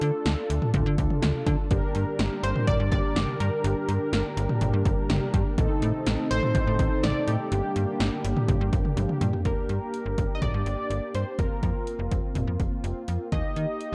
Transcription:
Already playing: D4 F4 A4
0.01 D3, closed hi-hat
0.26 D2, snare, closed hi-hat
0.50 D2, closed hi-hat
0.62 mid tom
0.74 D2, kick, closed hi-hat, mid tom
0.86 D3
0.98 D2, kick, closed hi-hat
1.10 mid tom
1.22 D2, snare, closed hi-hat, mid tom
1.47 D3, kick, closed hi-hat, cowbell
1.71 G1 D3 G3 A#3 D4 G4 A#4, kick, closed hi-hat
1.95 G2, closed hi-hat
2.19 G1, snare, closed hi-hat
2.43 G1 C5, closed hi-hat
2.56 mid tom
2.67 G1 D5, kick, closed hi-hat, mid tom
2.80 G2
2.92 G1 D5, kick, closed hi-hat
3.16 G1, snare, closed hi-hat, mid tom
3.40 G2 A#4, closed hi-hat
3.64 G1, closed hi-hat
3.89 G2, closed hi-hat
4.13 G1, snare, closed hi-hat
4.37 G1, closed hi-hat
4.49 mid tom
4.61 G1, closed hi-hat, mid tom
4.73 G2
4.85 G1, kick, closed hi-hat
5.09 G1, snare, closed hi-hat, mid tom
5.34 G2, kick, closed hi-hat
5.58 A1 C3 D#3 A3 C4 D#4 A4, kick, closed hi-hat
5.82 A2, closed hi-hat
6.06 A1, snare, closed hi-hat
6.31 A1 C5, closed hi-hat
6.43 mid tom
6.55 A1, kick, closed hi-hat, mid tom
6.67 A2
6.79 A1, kick, closed hi-hat
7.03 A1 D5, snare, closed hi-hat, mid tom
7.28 A2 G4, closed hi-hat
7.52 G1 D3 G3 A#3 D4 G4, closed hi-hat
7.76 G2, closed hi-hat
8.00 G1, snare, closed hi-hat
8.24 G1, closed hi-hat
8.37 mid tom
8.48 G1, kick, closed hi-hat, mid tom
8.61 G2
8.73 G1, kick, closed hi-hat
8.85 mid tom
8.97 G1, closed hi-hat, high tom
9.09 mid tom
9.21 G2, closed hi-hat, mid tom
9.33 floor tom
9.45 G1 A#3 D4 G4 A#4, kick, closed hi-hat
9.69 G2, closed hi-hat
9.94 closed hi-hat
10.06 G1
10.18 G1, kick, closed hi-hat
10.35 D#5
10.42 G1 D5, kick, closed hi-hat, mid tom
10.54 G2
10.66 G1, closed hi-hat
10.90 G1, closed hi-hat
11.15 G2 C5, closed hi-hat
11.39 F1 A#3 C4 F4 A#4, kick, closed hi-hat
11.63 F2, kick, closed hi-hat
11.87 closed hi-hat
11.99 F1
12.12 F1, kick, closed hi-hat
12.35 F1, closed hi-hat, mid tom
12.47 F2
12.60 F1, kick, closed hi-hat
12.84 F1, closed hi-hat
13.08 F2, closed hi-hat
13.32 D#2 A#3 D#4 G4 D#5, kick, closed hi-hat
13.56 D#3, closed hi-hat
13.81 closed hi-hat

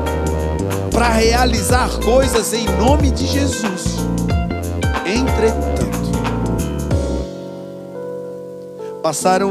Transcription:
Already playing: D#2 A#3 C4 D5
0.06 C4 D4 D#4 A#4, shaker
0.27 closed hi-hat, shaker
0.39 shaker
0.59 G2, closed hi-hat
0.71 clap, shaker
0.92 C2, closed hi-hat, shaker
0.98 closed hi-hat
1.04 clap, closed hi-hat, shaker
1.14 closed hi-hat
1.25 C2
1.37 shaker
1.57 F2, shaker
1.69 A#1 A#3 D4 C5, kick, shaker
2.02 C5, shaker
2.22 C4 D4 A4 A#4 C5, kick, closed hi-hat, shaker
2.34 clap, shaker
2.55 C4 D4 A4 A#4, closed hi-hat
2.67 D2 C4 D4 A4 A#4, shaker
2.87 kick, closed hi-hat, shaker
3.00 kick, shaker
3.20 F2, closed hi-hat
3.33 shaker
3.53 C5, closed hi-hat, shaker
3.65 clap, shaker
3.85 A#1
3.98 C4 D4 A4 A#4, shaker
4.18 closed hi-hat, shaker
4.30 F5, kick, shaker
4.50 F2 F5
4.63 shaker
4.83 C4 D4 A4 A#4 G5, kick, closed hi-hat, shaker
4.95 clap, shaker
5.15 D2 C4 D4 A4 A#4, closed hi-hat
5.28 C4 D4 A4 A#4 F5, kick, snare, shaker
5.48 closed hi-hat, shaker
5.61 shaker
5.81 A#1, closed hi-hat
5.93 clap, shaker
6.13 A#1 C4 D4 A4 A#4, closed hi-hat, shaker
6.25 C4 D4 A4 A#4, clap, shaker
6.46 closed hi-hat
6.58 D2, shaker
6.79 shaker
6.91 C2 C4 D4 D#4 A#4, kick, crash

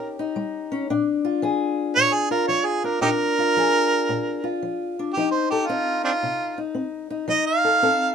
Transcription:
Already playing: A#2 C#4 D#4 G4 A#4
0.19 D#4
0.36 G3
0.72 C#4
0.90 A#2 D4
1.25 F4
1.42 F3 G#4
1.96 A#2 C#5
2.14 G#4
2.31 F4 A#4
2.48 F3 C#5
2.66 G#4
2.84 D4 A#4
3.01 A#2 D4 D#4 G4 A#4
3.39 F4
3.57 F3 G#4
4.09 A#2
4.44 F4
4.63 F3
4.99 D4
5.14 F3 D#4 G4
5.32 C5
5.51 G4 A4
5.67 C4 D#4 F4
6.04 C4 D4 F4
6.23 C3
6.58 D#4
6.75 C4
7.10 D#4
7.28 F3 D#4 D#5
7.47 F5
7.65 A4
7.82 C4 A4

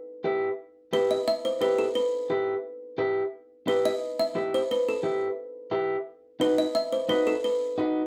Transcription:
Already playing: B4
0.24 E4 G4 B4
0.93 E4 G4 B4
1.11 D#5
1.28 E5
1.45 C5
1.61 E4 G4 B4
1.79 A4
1.95 B4
2.30 E4 G4 B4
2.98 E4 G4 B4
3.67 E4 G4 B4
3.85 D#5
4.19 E5
4.35 E4 G4 B4
4.54 C5
4.71 B4
4.89 A4
5.03 E4 G4 B4
5.71 E4 G4 B4
6.40 D#4 F#4 B4
6.58 D#5
6.75 E5
6.92 C5
7.09 D#4 F#4 B4
7.27 A4
7.44 B4
7.78 D#4 F#4 B4

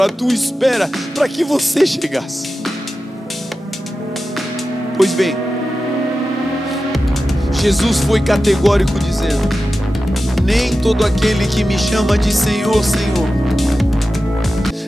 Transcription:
0.09 C#4 G#4 E5, kick, riser
0.30 closed hi-hat
0.43 closed hi-hat
0.73 kick, open hi-hat
0.94 snare
1.16 closed hi-hat
1.59 open hi-hat
1.80 kick
2.02 closed hi-hat
2.15 closed hi-hat
2.45 open hi-hat
2.66 snare
2.87 closed hi-hat
3.30 open hi-hat
3.52 B3 F#4 D#5, kick
3.73 closed hi-hat
3.86 closed hi-hat
4.16 kick, open hi-hat
4.37 snare
4.59 closed hi-hat
5.02 open hi-hat
6.95 C#2 C#4 G#4 E5, kick, impact, high conga
7.08 muted conga, low conga
7.16 closed hi-hat
7.29 closed hi-hat, muted conga, high conga, low conga
7.59 kick, open hi-hat, muted conga
7.72 high conga
7.80 snare, muted conga
8.02 closed hi-hat, high conga, low conga
8.14 muted conga
8.23 C#2
8.36 muted conga, high conga
8.45 open hi-hat
8.66 kick, muted conga, high conga
8.80 low conga
8.87 closed hi-hat, muted conga
9.00 closed hi-hat, high conga, low conga
9.09 G#1
9.23 muted conga
9.30 open hi-hat
9.43 muted conga, high conga
9.52 snare
9.73 closed hi-hat, muted conga, high conga
9.95 B1, muted conga
10.07 high conga
10.16 open hi-hat
10.30 muted conga
10.37 B1 B3 F#4 D#5, kick, high conga
10.50 muted conga, low conga
10.59 closed hi-hat
10.71 closed hi-hat, high conga, low conga
10.80 muted conga
11.02 kick, open hi-hat, muted conga
11.15 high conga
11.23 snare
11.36 muted conga
11.44 closed hi-hat, high conga, low conga
11.57 muted conga
11.66 B1
11.78 high conga
11.87 open hi-hat, muted conga
12.09 kick, muted conga, high conga
12.23 low conga
12.30 closed hi-hat
12.43 closed hi-hat, muted conga, high conga, low conga
12.65 muted conga
12.73 B1, open hi-hat
12.86 high conga
12.94 snare, muted conga
13.16 closed hi-hat, muted conga, high conga
13.51 muted conga, high conga
13.59 B1, open hi-hat
13.72 muted conga
13.80 A1 C#4 A4 E5, kick, high conga
13.93 muted conga, low conga
14.01 closed hi-hat
14.14 closed hi-hat, muted conga, high conga, low conga
14.44 kick, open hi-hat, muted conga
14.58 high conga
14.66 snare, muted conga

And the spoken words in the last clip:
à tua espera para que você chegasse. Pois bem, Jesus foi categórico dizendo: Nem todo aquele que me chama de Senhor, Senhor,